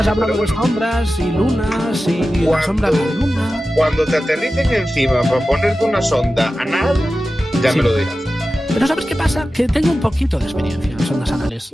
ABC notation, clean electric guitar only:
X:1
M:4/4
L:1/8
Q:1/4=104
K:A
V:1 name="Clean electric guitar"
z2 [F,B,DG] z3 [F,B,DG] [B,DG] | [E,B,C=G] z [E,B,CG] z3 [E,B,CG] z | z2 [E,B,C=G] z3 [E,B,CG] [B,CG] | z2 [E,B,C=G] z3 [E,B,CG] [B,CG] |
[F,B,DG] z [F,B,DG] z3 [F,B,DG] [B,DG] |]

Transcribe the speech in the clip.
has hablado de sombras y lunas y la Cuando- sombra de la luna. cuando te aterricen encima para ponerte una sonda anal, ya Sí. me lo dirás. Pero ¿sabes qué pasa? Que tengo un poquito de experiencia en sondas anales.